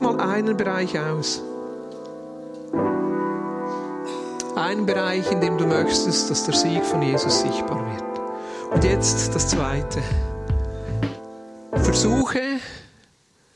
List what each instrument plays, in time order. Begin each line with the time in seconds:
Already playing: upright piano D#3 A3 B3 C4 F#4
2.73 upright piano E3 G3
2.79 upright piano B3 D4
2.85 upright piano F#4
4.88 upright piano B4 D5
5.26 upright piano G4 B4
5.41 upright piano F#4 A4
5.63 upright piano E4 G4
5.71 upright piano F3 A3
5.77 upright piano C4 D4
5.83 upright piano A4
6.52 upright piano D4 F4
6.75 upright piano E4 G4
6.90 upright piano F4 A4
7.14 upright piano A4 C5
7.22 upright piano F3 A3
7.29 upright piano B3 E4
7.34 upright piano G4
8.71 upright piano A3 C4
8.76 upright bass A1, upright piano E4 G4, kick
8.83 upright piano B4
9.38 upright bass F1
9.53 finger snap, snare
9.90 upright bass G1
10.11 kick
10.50 kick
10.88 upright bass A1
11.03 finger snap, snare
11.73 upright piano A3 C4, kick
11.77 upright bass B1, upright piano D#4
11.82 upright piano F#4 B4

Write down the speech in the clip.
mal einen Bereich aus. Einen Bereich, in dem du möchtest, dass der Sieg von Jesus sichtbar wird. Und jetzt das Zweite. Versuche,